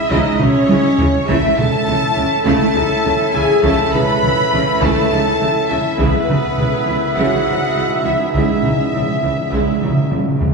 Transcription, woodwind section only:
Already playing: G#3 E4 G#4 E5
1.29 C#4 E4 A4 E5
5.99 B3 E4 G#4 E5

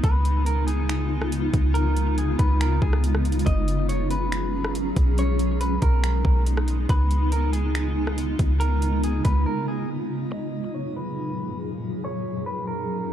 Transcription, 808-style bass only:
0.04 C#2
1.54 C#2
2.39 C#2
2.82 C#2
3.47 F#1
4.96 B1
5.82 B1
6.25 B1
6.89 C#2
8.39 C#2
9.25 C#2

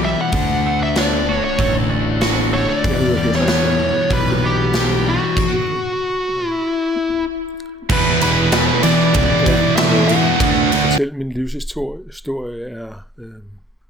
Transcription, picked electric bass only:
Already playing: B1
0.33 D2
1.59 A1
2.84 E2
4.11 B1
7.90 E2
8.83 E3
9.15 C#2
9.47 E3
10.40 D2

